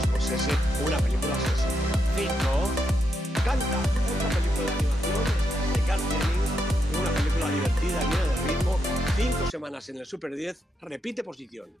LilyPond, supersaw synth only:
\new Staff \with { instrumentName = "Supersaw synth" } { \time 4/4 \key c \major \tempo 4 = 126 <g c' e' c'' e''>8. <g c' e' c'' g''>4 <g c' e' c'' d''>16 r8 <g c' e' c'' d''>8. <g c' e' c'' e''>8. | <g c' e' c'' e''>8. <g c' e' c'' g''>4 <g c' e' c'' d''>16 r4 <g c' e' c'' e''>8 <g c' e' c'' g''>8 | <g b d' b' d''>8. <g b d' b' e''>4 <g b d' b' d''>16 r8 <g b d' b' d''>8. <g b d' b' d''>8. | <g b b' d''>8. <g b d' b' e''>4 <g b d' b' d''>16 r8 <g b d' b' d''>8. <g b d' b' d''>8. |
<a c' f' c'' f''>8. <a c' f' c'' g''>4 <a c' f' c'' d''>16 r8 <a c' f' c'' d''>8. <a c' f' c'' f''>8. | }